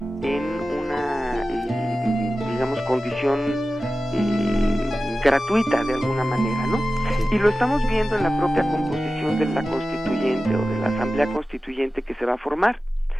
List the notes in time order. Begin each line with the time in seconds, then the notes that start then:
Already playing: F2 A3
0.23 A4 C5
0.61 F4
0.92 B5
0.97 A4 A5
1.32 F4 G5
1.69 B2 F5
2.05 A3
2.39 A4 E5
2.76 D5
3.11 A4 D5
3.47 D4
3.82 B2 E5
4.18 G#3
4.54 G#4
4.91 D5 G#5
5.29 G#4 D6
5.67 D4
6.01 C3 C6
6.38 A3
6.73 A4
7.10 C5
7.46 A4 A5
7.83 C4
8.18 D3 G5
8.56 F3 B3
8.92 D#3 F#5
9.29 A3 C4
9.66 E3 E5
10.05 G#3 D4
10.44 A2 C5
10.85 A3
11.23 A4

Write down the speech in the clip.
en una eh, digamos condición eh, gratuita de alguna manera, ¿no? Y lo estamos viendo en la propia composición de la constituyente o de la asamblea constituyente que se va a formar,